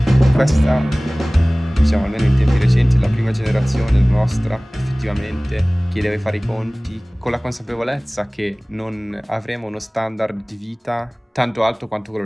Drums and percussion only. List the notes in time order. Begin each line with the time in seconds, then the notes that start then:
0.07 snare, hi-hat pedal
0.21 snare
0.35 mid tom
0.49 kick, crash
0.92 hi-hat pedal, ride
1.06 snare
1.20 snare, ride
1.34 ride
1.76 ride
2.19 hi-hat pedal, ride
2.47 snare, ride
2.62 ride
3.04 ride
3.46 hi-hat pedal, ride
3.61 snare
3.74 snare, ride
3.88 ride
4.31 ride
4.74 hi-hat pedal, ride
5.02 ride
5.16 ride
5.45 ride
5.59 ride
6.01 hi-hat pedal, ride
6.29 ride
6.43 ride
6.85 ride
7.13 kick
7.27 hi-hat pedal, ride
7.69 hi-hat pedal, ride
7.97 snare, ride
8.11 ride
8.53 hi-hat pedal, ride
8.82 snare, ride
8.96 ride
9.23 kick, ride
9.38 ride
9.80 ride
10.08 snare
10.22 hi-hat pedal, ride
10.51 ride